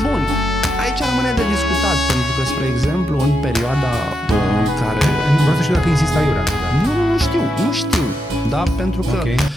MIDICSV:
0, 0, Header, 1, 5, 480
1, 0, Start_track
1, 0, Key_signature, 4, "major"
1, 0, Tempo, 729395
1, 903, Time_signature, 4, 2, 24, 8
1, 6240, End_track
2, 0, Start_track
2, 0, Title_t, "Trumpet"
2, 0, Program_c, 0, 56
2, 0, Note_on_c, 0, 69, 105
2, 641, Note_off_c, 0, 69, 0
2, 672, Note_on_c, 0, 71, 98
2, 891, Note_off_c, 0, 71, 0
2, 913, Note_on_c, 0, 73, 121
2, 2145, Note_off_c, 0, 73, 0
2, 2351, Note_on_c, 0, 66, 95
2, 2843, Note_on_c, 0, 68, 88
2, 2853, Note_off_c, 0, 66, 0
2, 3073, Note_off_c, 0, 68, 0
2, 3082, Note_on_c, 0, 71, 102
2, 3766, Note_off_c, 0, 71, 0
2, 3797, Note_on_c, 0, 68, 89
2, 4243, Note_off_c, 0, 68, 0
2, 4275, Note_on_c, 0, 68, 85
2, 4518, Note_on_c, 0, 66, 82
2, 4528, Note_off_c, 0, 68, 0
2, 4761, Note_on_c, 0, 64, 77
2, 4771, Note_off_c, 0, 66, 0
2, 5232, Note_off_c, 0, 64, 0
2, 6240, End_track
3, 0, Start_track
3, 0, Title_t, "Steel-string acoustic guitar"
3, 0, Program_c, 1, 25
3, 0, Note_on_c, 1, 54, 45
3, 0, Note_on_c, 1, 57, 48
3, 0, Note_on_c, 1, 61, 49
3, 0, Note_on_c, 1, 66, 53
3, 170, Note_off_c, 1, 66, 0
3, 177, Note_on_c, 1, 66, 51
3, 183, Note_off_c, 1, 57, 0
3, 183, Note_off_c, 1, 61, 0
3, 185, Note_on_c, 1, 61, 49
3, 189, Note_off_c, 1, 54, 0
3, 191, Note_on_c, 1, 57, 47
3, 198, Note_on_c, 1, 54, 51
3, 410, Note_off_c, 1, 54, 0
3, 417, Note_off_c, 1, 57, 0
3, 418, Note_on_c, 1, 54, 51
3, 420, Note_off_c, 1, 66, 0
3, 422, Note_off_c, 1, 61, 0
3, 424, Note_on_c, 1, 57, 61
3, 430, Note_on_c, 1, 61, 57
3, 436, Note_on_c, 1, 66, 63
3, 901, Note_off_c, 1, 54, 0
3, 901, Note_on_c, 1, 49, 74
3, 904, Note_off_c, 1, 57, 0
3, 906, Note_on_c, 1, 52, 80
3, 908, Note_off_c, 1, 61, 0
3, 908, Note_on_c, 1, 61, 78
3, 909, Note_off_c, 1, 66, 0
3, 913, Note_on_c, 1, 64, 84
3, 915, Note_on_c, 1, 68, 90
3, 1134, Note_off_c, 1, 68, 0
3, 1141, Note_on_c, 1, 68, 52
3, 1142, Note_off_c, 1, 49, 0
3, 1145, Note_off_c, 1, 52, 0
3, 1146, Note_off_c, 1, 61, 0
3, 1146, Note_off_c, 1, 64, 0
3, 1154, Note_on_c, 1, 64, 48
3, 1160, Note_on_c, 1, 61, 46
3, 1379, Note_off_c, 1, 61, 0
3, 1380, Note_on_c, 1, 52, 63
3, 1382, Note_off_c, 1, 68, 0
3, 1386, Note_off_c, 1, 64, 0
3, 1387, Note_on_c, 1, 61, 58
3, 1394, Note_on_c, 1, 64, 62
3, 1398, Note_on_c, 1, 68, 64
3, 1611, Note_off_c, 1, 68, 0
3, 1619, Note_on_c, 1, 68, 64
3, 1621, Note_off_c, 1, 64, 0
3, 1622, Note_off_c, 1, 52, 0
3, 1625, Note_off_c, 1, 61, 0
3, 1629, Note_on_c, 1, 64, 59
3, 1637, Note_on_c, 1, 61, 48
3, 2098, Note_off_c, 1, 68, 0
3, 2101, Note_on_c, 1, 68, 60
3, 2110, Note_off_c, 1, 61, 0
3, 2110, Note_off_c, 1, 64, 0
3, 2112, Note_on_c, 1, 64, 52
3, 2120, Note_on_c, 1, 61, 47
3, 2338, Note_off_c, 1, 61, 0
3, 2342, Note_off_c, 1, 68, 0
3, 2344, Note_off_c, 1, 64, 0
3, 2346, Note_on_c, 1, 61, 57
3, 2352, Note_on_c, 1, 64, 57
3, 2358, Note_on_c, 1, 68, 65
3, 2822, Note_on_c, 1, 52, 73
3, 2825, Note_off_c, 1, 61, 0
3, 2826, Note_on_c, 1, 56, 81
3, 2829, Note_off_c, 1, 64, 0
3, 2829, Note_on_c, 1, 59, 83
3, 2831, Note_off_c, 1, 68, 0
3, 2832, Note_on_c, 1, 63, 89
3, 2834, Note_on_c, 1, 68, 91
3, 3047, Note_off_c, 1, 68, 0
3, 3055, Note_on_c, 1, 68, 57
3, 3058, Note_off_c, 1, 63, 0
3, 3062, Note_off_c, 1, 52, 0
3, 3064, Note_off_c, 1, 56, 0
3, 3066, Note_off_c, 1, 59, 0
3, 3066, Note_on_c, 1, 63, 48
3, 3075, Note_on_c, 1, 59, 40
3, 3295, Note_on_c, 1, 56, 53
3, 3296, Note_off_c, 1, 59, 0
3, 3299, Note_off_c, 1, 68, 0
3, 3302, Note_off_c, 1, 63, 0
3, 3303, Note_on_c, 1, 59, 56
3, 3310, Note_on_c, 1, 63, 61
3, 3314, Note_on_c, 1, 68, 67
3, 3531, Note_off_c, 1, 68, 0
3, 3539, Note_off_c, 1, 56, 0
3, 3539, Note_on_c, 1, 68, 56
3, 3541, Note_off_c, 1, 63, 0
3, 3543, Note_off_c, 1, 59, 0
3, 3548, Note_on_c, 1, 63, 46
3, 3558, Note_on_c, 1, 59, 46
3, 4012, Note_off_c, 1, 68, 0
3, 4020, Note_on_c, 1, 68, 53
3, 4022, Note_off_c, 1, 63, 0
3, 4030, Note_on_c, 1, 63, 48
3, 4037, Note_off_c, 1, 59, 0
3, 4039, Note_on_c, 1, 59, 46
3, 4258, Note_off_c, 1, 59, 0
3, 4259, Note_on_c, 1, 56, 62
3, 4262, Note_off_c, 1, 68, 0
3, 4264, Note_off_c, 1, 63, 0
3, 4266, Note_on_c, 1, 59, 58
3, 4272, Note_on_c, 1, 63, 64
3, 4279, Note_on_c, 1, 68, 57
3, 4738, Note_off_c, 1, 56, 0
3, 4741, Note_on_c, 1, 57, 76
3, 4743, Note_off_c, 1, 59, 0
3, 4745, Note_off_c, 1, 63, 0
3, 4746, Note_on_c, 1, 61, 75
3, 4748, Note_on_c, 1, 64, 84
3, 4750, Note_off_c, 1, 68, 0
3, 4753, Note_on_c, 1, 71, 84
3, 4969, Note_off_c, 1, 71, 0
3, 4977, Note_on_c, 1, 71, 54
3, 4981, Note_off_c, 1, 64, 0
3, 4982, Note_off_c, 1, 57, 0
3, 4984, Note_off_c, 1, 61, 0
3, 4989, Note_on_c, 1, 64, 49
3, 4996, Note_on_c, 1, 61, 42
3, 5218, Note_on_c, 1, 57, 59
3, 5219, Note_off_c, 1, 61, 0
3, 5220, Note_off_c, 1, 71, 0
3, 5223, Note_off_c, 1, 64, 0
3, 5227, Note_on_c, 1, 61, 64
3, 5231, Note_on_c, 1, 64, 70
3, 5238, Note_on_c, 1, 71, 63
3, 5451, Note_off_c, 1, 71, 0
3, 5459, Note_on_c, 1, 71, 60
3, 5461, Note_off_c, 1, 57, 0
3, 5464, Note_off_c, 1, 64, 0
3, 5465, Note_off_c, 1, 61, 0
3, 5472, Note_on_c, 1, 64, 60
3, 5478, Note_on_c, 1, 61, 51
3, 5928, Note_off_c, 1, 71, 0
3, 5936, Note_on_c, 1, 71, 56
3, 5939, Note_off_c, 1, 64, 0
3, 5947, Note_on_c, 1, 64, 60
3, 5954, Note_off_c, 1, 61, 0
3, 5956, Note_on_c, 1, 61, 52
3, 6178, Note_off_c, 1, 61, 0
3, 6179, Note_off_c, 1, 71, 0
3, 6179, Note_on_c, 1, 57, 62
3, 6183, Note_off_c, 1, 64, 0
3, 6186, Note_on_c, 1, 61, 71
3, 6190, Note_on_c, 1, 64, 61
3, 6198, Note_on_c, 1, 71, 72
3, 6240, Note_off_c, 1, 57, 0
3, 6240, Note_off_c, 1, 61, 0
3, 6240, Note_off_c, 1, 64, 0
3, 6240, Note_off_c, 1, 71, 0
3, 6240, End_track
4, 0, Start_track
4, 0, Title_t, "Upright bass"
4, 0, Program_c, 2, 32
4, 0, Note_on_c, 2, 30, 100
4, 636, Note_off_c, 2, 30, 0
4, 660, Note_on_c, 2, 35, 86
4, 882, Note_off_c, 2, 35, 0
4, 904, Note_on_c, 2, 37, 103
4, 1597, Note_off_c, 2, 37, 0
4, 1624, Note_on_c, 2, 37, 97
4, 1845, Note_off_c, 2, 37, 0
4, 1865, Note_on_c, 2, 37, 100
4, 2557, Note_off_c, 2, 37, 0
4, 2580, Note_on_c, 2, 39, 79
4, 2802, Note_off_c, 2, 39, 0
4, 2823, Note_on_c, 2, 28, 101
4, 3517, Note_off_c, 2, 28, 0
4, 3544, Note_on_c, 2, 28, 90
4, 3764, Note_off_c, 2, 28, 0
4, 3784, Note_on_c, 2, 28, 101
4, 4477, Note_off_c, 2, 28, 0
4, 4502, Note_on_c, 2, 32, 81
4, 4723, Note_off_c, 2, 32, 0
4, 4741, Note_on_c, 2, 33, 101
4, 5436, Note_off_c, 2, 33, 0
4, 5460, Note_on_c, 2, 33, 95
4, 5682, Note_off_c, 2, 33, 0
4, 5704, Note_on_c, 2, 33, 103
4, 6240, Note_off_c, 2, 33, 0
4, 6240, End_track
5, 0, Start_track
5, 0, Title_t, "Drums"
5, 180, Note_on_c, 9, 54, 47
5, 184, Note_off_c, 9, 54, 0
5, 184, Note_on_c, 9, 54, 56
5, 250, Note_off_c, 9, 54, 0
5, 422, Note_on_c, 9, 39, 101
5, 425, Note_on_c, 9, 36, 108
5, 429, Note_on_c, 9, 54, 77
5, 488, Note_off_c, 9, 39, 0
5, 491, Note_off_c, 9, 36, 0
5, 495, Note_off_c, 9, 54, 0
5, 663, Note_on_c, 9, 54, 61
5, 668, Note_off_c, 9, 54, 0
5, 668, Note_on_c, 9, 54, 55
5, 734, Note_off_c, 9, 54, 0
5, 786, Note_on_c, 9, 54, 30
5, 851, Note_off_c, 9, 54, 0
5, 904, Note_on_c, 9, 36, 115
5, 912, Note_on_c, 9, 54, 47
5, 970, Note_off_c, 9, 36, 0
5, 978, Note_off_c, 9, 54, 0
5, 1017, Note_on_c, 9, 54, 29
5, 1083, Note_off_c, 9, 54, 0
5, 1143, Note_on_c, 9, 54, 47
5, 1147, Note_off_c, 9, 54, 0
5, 1147, Note_on_c, 9, 54, 67
5, 1213, Note_off_c, 9, 54, 0
5, 1269, Note_on_c, 9, 54, 36
5, 1335, Note_off_c, 9, 54, 0
5, 1381, Note_on_c, 9, 54, 76
5, 1383, Note_on_c, 9, 36, 115
5, 1385, Note_on_c, 9, 39, 111
5, 1447, Note_off_c, 9, 54, 0
5, 1449, Note_off_c, 9, 36, 0
5, 1450, Note_off_c, 9, 39, 0
5, 1624, Note_on_c, 9, 54, 72
5, 1626, Note_off_c, 9, 54, 0
5, 1626, Note_on_c, 9, 54, 48
5, 1692, Note_off_c, 9, 54, 0
5, 1750, Note_on_c, 9, 54, 31
5, 1815, Note_off_c, 9, 54, 0
5, 1865, Note_on_c, 9, 36, 110
5, 1870, Note_on_c, 9, 54, 43
5, 1931, Note_off_c, 9, 36, 0
5, 1936, Note_off_c, 9, 54, 0
5, 2101, Note_on_c, 9, 54, 51
5, 2105, Note_off_c, 9, 54, 0
5, 2105, Note_on_c, 9, 54, 57
5, 2171, Note_off_c, 9, 54, 0
5, 2343, Note_on_c, 9, 39, 97
5, 2346, Note_on_c, 9, 36, 106
5, 2348, Note_on_c, 9, 54, 79
5, 2409, Note_off_c, 9, 39, 0
5, 2412, Note_off_c, 9, 36, 0
5, 2414, Note_off_c, 9, 54, 0
5, 2583, Note_on_c, 9, 54, 60
5, 2587, Note_off_c, 9, 54, 0
5, 2587, Note_on_c, 9, 54, 54
5, 2653, Note_off_c, 9, 54, 0
5, 2704, Note_on_c, 9, 54, 31
5, 2770, Note_off_c, 9, 54, 0
5, 2824, Note_on_c, 9, 36, 112
5, 2833, Note_on_c, 9, 54, 47
5, 2890, Note_off_c, 9, 36, 0
5, 2899, Note_off_c, 9, 54, 0
5, 3064, Note_on_c, 9, 54, 45
5, 3066, Note_off_c, 9, 54, 0
5, 3066, Note_on_c, 9, 54, 68
5, 3131, Note_off_c, 9, 54, 0
5, 3188, Note_on_c, 9, 54, 34
5, 3254, Note_off_c, 9, 54, 0
5, 3303, Note_on_c, 9, 36, 113
5, 3303, Note_on_c, 9, 39, 110
5, 3303, Note_on_c, 9, 54, 77
5, 3369, Note_off_c, 9, 36, 0
5, 3369, Note_off_c, 9, 39, 0
5, 3369, Note_off_c, 9, 54, 0
5, 3543, Note_on_c, 9, 54, 67
5, 3547, Note_off_c, 9, 54, 0
5, 3547, Note_on_c, 9, 54, 50
5, 3613, Note_off_c, 9, 54, 0
5, 3671, Note_on_c, 9, 54, 29
5, 3737, Note_off_c, 9, 54, 0
5, 3784, Note_on_c, 9, 36, 110
5, 3793, Note_on_c, 9, 54, 45
5, 3850, Note_off_c, 9, 36, 0
5, 3859, Note_off_c, 9, 54, 0
5, 4023, Note_on_c, 9, 54, 49
5, 4024, Note_off_c, 9, 54, 0
5, 4024, Note_on_c, 9, 54, 59
5, 4090, Note_off_c, 9, 54, 0
5, 4262, Note_on_c, 9, 39, 98
5, 4265, Note_on_c, 9, 36, 103
5, 4271, Note_on_c, 9, 54, 77
5, 4327, Note_off_c, 9, 39, 0
5, 4330, Note_off_c, 9, 36, 0
5, 4337, Note_off_c, 9, 54, 0
5, 4503, Note_on_c, 9, 54, 64
5, 4510, Note_off_c, 9, 54, 0
5, 4510, Note_on_c, 9, 54, 55
5, 4576, Note_off_c, 9, 54, 0
5, 4743, Note_on_c, 9, 36, 115
5, 4755, Note_on_c, 9, 54, 46
5, 4809, Note_off_c, 9, 36, 0
5, 4821, Note_off_c, 9, 54, 0
5, 4859, Note_on_c, 9, 54, 31
5, 4925, Note_off_c, 9, 54, 0
5, 4984, Note_on_c, 9, 54, 71
5, 4986, Note_off_c, 9, 54, 0
5, 4986, Note_on_c, 9, 54, 47
5, 5052, Note_off_c, 9, 54, 0
5, 5108, Note_on_c, 9, 54, 35
5, 5174, Note_off_c, 9, 54, 0
5, 5221, Note_on_c, 9, 54, 80
5, 5222, Note_on_c, 9, 36, 114
5, 5222, Note_on_c, 9, 39, 109
5, 5286, Note_off_c, 9, 54, 0
5, 5287, Note_off_c, 9, 39, 0
5, 5288, Note_off_c, 9, 36, 0
5, 5463, Note_on_c, 9, 54, 70
5, 5465, Note_off_c, 9, 54, 0
5, 5465, Note_on_c, 9, 54, 45
5, 5531, Note_off_c, 9, 54, 0
5, 5587, Note_on_c, 9, 54, 28
5, 5652, Note_off_c, 9, 54, 0
5, 5703, Note_on_c, 9, 36, 109
5, 5708, Note_on_c, 9, 54, 45
5, 5769, Note_off_c, 9, 36, 0
5, 5774, Note_off_c, 9, 54, 0
5, 5941, Note_on_c, 9, 54, 49
5, 5943, Note_off_c, 9, 54, 0
5, 5943, Note_on_c, 9, 54, 56
5, 6009, Note_off_c, 9, 54, 0
5, 6181, Note_on_c, 9, 39, 105
5, 6184, Note_on_c, 9, 36, 107
5, 6188, Note_on_c, 9, 54, 77
5, 6240, Note_off_c, 9, 36, 0
5, 6240, Note_off_c, 9, 39, 0
5, 6240, Note_off_c, 9, 54, 0
5, 6240, End_track
0, 0, End_of_file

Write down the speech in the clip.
Bun, aici rămâne de discutat, pentru că, spre exemplu, în perioada bă, în care... Nu Vreau să știu dacă insistă aiurea, nu de alta. Nu, nu, nu știu, nu știu. Da, pentru că... Ok. Eu